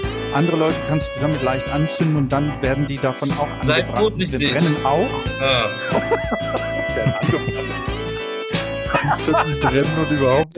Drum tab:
HH |x-x-x-x-x-x-x-x-|x-x-x-x-x-x-x-x-|x-x-x-x-x-x-x-x-|x-x-x-x-x-x-x-x-|
SD |----oo------o---|----o-------o---|----o--o----o---|-o--o-------o---|
BD |o-----o---------|o-----o---------|o-----o---------|o-----o----o----|